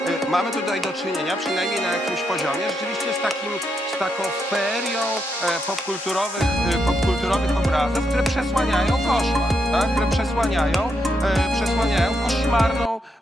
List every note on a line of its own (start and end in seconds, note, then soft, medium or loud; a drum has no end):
0.00 6.38 A#1 medium
0.00 6.37 A#3 medium
0.00 6.37 F#4 medium
0.00 6.37 G#4 medium
0.00 1.16 C#5 medium
0.00 riser medium
0.07 0.21 C#4 medium
0.07 closed hi-hat soft
0.22 0.36 C4 medium
0.22 kick loud
0.22 closed hi-hat soft
0.38 0.51 A#3 medium
0.53 0.80 C#4 medium
0.53 closed hi-hat medium
0.68 closed hi-hat soft
0.83 0.98 C4 medium
0.83 finger snap medium
0.83 kick loud
0.83 closed hi-hat soft
1.00 1.13 C#4 medium
1.15 1.42 D#4 medium
1.15 closed hi-hat medium
1.30 closed hi-hat soft
1.46 1.59 C#4 medium
1.46 1.79 F5 loud
1.46 kick medium
1.46 closed hi-hat soft
1.61 1.75 A#3 medium
1.77 1.90 A#3 medium
1.77 2.41 D#5 loud
1.77 closed hi-hat medium
1.92 2.06 C4 medium
1.92 closed hi-hat soft
2.07 2.21 A#3 medium
2.07 kick loud
2.07 closed hi-hat soft
2.24 2.37 A#3 medium
2.38 2.52 C4 medium
2.38 5.79 C#5 medium
2.38 closed hi-hat medium
2.54 2.68 C#4 medium
2.54 closed hi-hat soft
2.69 2.83 C4 medium
2.69 kick medium
2.69 closed hi-hat soft
2.85 2.98 A#3 medium
3.00 3.27 C#4 medium
3.00 closed hi-hat medium
3.15 closed hi-hat soft
3.31 3.45 C4 medium
3.31 finger snap medium
3.31 kick medium
3.31 closed hi-hat soft
3.47 3.61 C#4 medium
3.62 3.90 D#4 medium
3.62 closed hi-hat medium
3.77 closed hi-hat soft
3.93 4.07 C#4 medium
3.93 kick loud
3.93 closed hi-hat soft
4.09 4.22 A#3 medium
4.24 4.38 A#3 medium
4.24 closed hi-hat medium
4.40 4.53 C4 medium
4.40 closed hi-hat soft
4.55 4.69 A#3 medium
4.55 kick loud
4.55 closed hi-hat soft
4.71 4.84 A#3 medium
4.85 4.99 C4 medium
4.85 closed hi-hat medium
5.01 5.15 C#4 medium
5.01 closed hi-hat soft
5.17 5.31 C4 medium
5.17 kick loud
5.17 closed hi-hat soft
5.32 5.46 A#3 medium
5.48 5.75 C#4 medium
5.48 closed hi-hat medium
5.48 low woodblock medium
5.63 closed hi-hat soft
5.79 5.92 C4 medium
5.79 finger snap medium
5.79 kick loud
5.79 closed hi-hat soft
5.94 6.08 C#4 medium
6.09 6.37 D#4 medium
6.09 closed hi-hat medium
6.25 closed hi-hat soft
6.41 12.85 A#1 medium
6.41 12.85 G#3 medium
6.41 12.85 A#3 medium
6.41 6.54 C#4 loud
6.41 12.85 C#4 medium
6.41 6.72 G#5 loud
6.41 kick loud
6.41 closed hi-hat soft
6.41 impact medium
6.56 6.70 A#3 medium
6.56 closed hi-hat soft
6.71 6.86 A#3 medium
6.71 7.34 F5 loud
6.71 closed hi-hat medium
6.87 7.01 C#4 medium
6.87 closed hi-hat soft
7.02 7.16 A#3 medium
7.02 kick loud
7.02 closed hi-hat soft
7.18 7.32 A#3 medium
7.18 closed hi-hat soft
7.32 7.47 C4 medium
7.32 7.64 D#5 medium
7.32 closed hi-hat medium
7.49 7.63 C#4 medium
7.49 closed hi-hat soft
7.63 7.78 C4 medium
7.63 7.92 C#5 medium
7.63 kick loud
7.63 closed hi-hat soft
7.80 7.94 A#3 medium
7.80 closed hi-hat soft
7.93 8.22 C#4 medium
7.93 8.52 C#5 medium
7.93 closed hi-hat medium
8.11 closed hi-hat soft
8.26 8.40 C4 medium
8.26 finger snap medium
8.26 kick loud
8.26 closed hi-hat soft
8.42 8.55 C#4 medium
8.42 closed hi-hat soft
8.55 8.84 D#4 medium
8.55 8.88 D#5 medium
8.55 closed hi-hat medium
8.73 closed hi-hat soft
8.73 low woodblock medium
8.87 9.02 C#4 medium
8.87 9.20 F5 loud
8.87 kick loud
8.87 closed hi-hat soft
9.04 9.17 A#3 medium
9.04 closed hi-hat soft
9.18 9.32 A#3 medium
9.18 10.43 G#5 loud
9.18 closed hi-hat medium
9.34 9.48 C#4 medium
9.34 closed hi-hat soft
9.34 low woodblock medium
9.50 9.64 A#3 medium
9.50 kick loud
9.50 closed hi-hat soft
9.66 9.79 A#3 medium
9.66 closed hi-hat soft
9.80 9.94 C4 medium
9.80 closed hi-hat medium
9.96 10.10 C#4 medium
9.96 closed hi-hat soft
9.96 low woodblock medium
10.12 10.25 C4 medium
10.12 kick loud
10.12 closed hi-hat soft
10.27 10.41 A#3 medium
10.27 closed hi-hat soft
10.43 10.70 C#4 medium
10.43 closed hi-hat medium
10.59 closed hi-hat soft
10.74 10.87 C4 medium
10.74 finger snap medium
10.74 kick loud
10.74 closed hi-hat soft
10.89 11.03 C#4 medium
10.89 closed hi-hat soft
11.05 11.32 D#4 medium
11.05 closed hi-hat medium
11.05 low woodblock medium
11.20 closed hi-hat soft
11.35 11.49 C#4 medium
11.35 11.69 G#5 loud
11.35 kick loud
11.35 closed hi-hat soft
11.51 11.65 A#3 medium
11.51 closed hi-hat soft
11.66 11.80 A#3 medium
11.66 12.30 F5 loud
11.66 closed hi-hat medium
11.82 11.96 C#4 medium
11.82 closed hi-hat soft
11.97 12.11 A#3 medium
11.97 kick loud
11.97 closed hi-hat soft
12.13 12.27 A#3 medium
12.13 closed hi-hat soft
12.29 12.42 C4 medium
12.29 12.60 D#5 medium
12.29 closed hi-hat medium
12.44 12.58 C#4 medium
12.44 closed hi-hat soft
12.59 12.73 C4 medium
12.59 12.85 C#5 medium
12.59 kick loud
12.59 closed hi-hat soft
12.75 12.85 A#3 medium
12.75 closed hi-hat soft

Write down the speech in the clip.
mamy tutaj do czynienia, przynajmniej na jakimś poziomie, rzeczywiście z, takim, z taką ferią popkulturowych, popkulturowych obrazów, które przesłaniają koszmar, tak? które przesłaniają, przesłaniają koszmarną,